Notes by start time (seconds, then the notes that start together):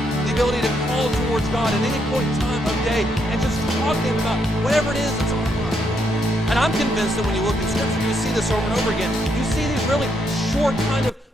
Already playing: D3 F#3 A3 D4 F#4 A4 F#5 C#6 E6
0.11 D2 F#3, closed hi-hat
0.37 D2 A3, kick, closed hi-hat
0.61 D2 D3 A3 D4, snare, closed hi-hat
0.88 F#3, closed hi-hat
1.01 closed hi-hat
1.12 D2 D3 F#3 A3 D4 F#4, kick, closed hi-hat
1.39 A1, kick, closed hi-hat
1.65 A2 F#3, snare, closed hi-hat
1.89 D2 D3 A3 D4, closed hi-hat
2.15 D2 F#3, closed hi-hat
2.41 D2 A3, kick, closed hi-hat
2.65 B1 D3 A3 D4, snare, closed hi-hat
2.91 F#3, closed hi-hat
3.15 A1 A2 E3 G3 A3 C#4 E4 E5 G5, kick, closed hi-hat
3.43 E1, kick, closed hi-hat
3.56 closed hi-hat
3.68 E2 A3, snare, closed hi-hat
3.92 A1 A2 E3 A3 C#4, closed hi-hat
4.18 A1 A3, closed hi-hat
4.44 A1 C#4, kick, closed hi-hat
4.68 A1 A2 E3 A3 G4, snare, closed hi-hat
4.95 A3, closed hi-hat
5.07 closed hi-hat
5.19 A1 A2 E3 G3 A3 C#4 E4, kick, closed hi-hat
5.46 E1, kick, closed hi-hat
5.71 E2 A3, snare, closed hi-hat
5.95 A1 A2 E3 A3 C#4, closed hi-hat
6.22 A1 A3, closed hi-hat
6.48 A1 C#4, kick, closed hi-hat
6.71 A1 A2 E3 A3 G4, snare, closed hi-hat
6.99 A3, closed hi-hat
7.23 A1 A2 E3 G3 A3 C#4 E4, kick, closed hi-hat
7.49 E1, kick, closed hi-hat
7.62 closed hi-hat
7.75 E2 A3, snare, closed hi-hat
7.99 A1 A2 E3 A3 C#4, closed hi-hat
8.25 A1 A3, closed hi-hat
8.50 A1 C#4, kick, closed hi-hat
8.74 A1 A2 E3 A3 G4, snare, closed hi-hat
9.01 A3, closed hi-hat
9.14 closed hi-hat
9.25 A1 A2 E3 G3 A3 C#4 E4, kick, closed hi-hat
9.52 E1, kick, closed hi-hat
9.77 E2 A3, snare, closed hi-hat
10.01 A1 A2 E3 A3 C#4, closed hi-hat
10.27 A1 A3, closed hi-hat
10.53 A1 C#4, kick, closed hi-hat
10.77 A1 A2 E3 A3 G4, snare, closed hi-hat
11.03 A3, closed hi-hat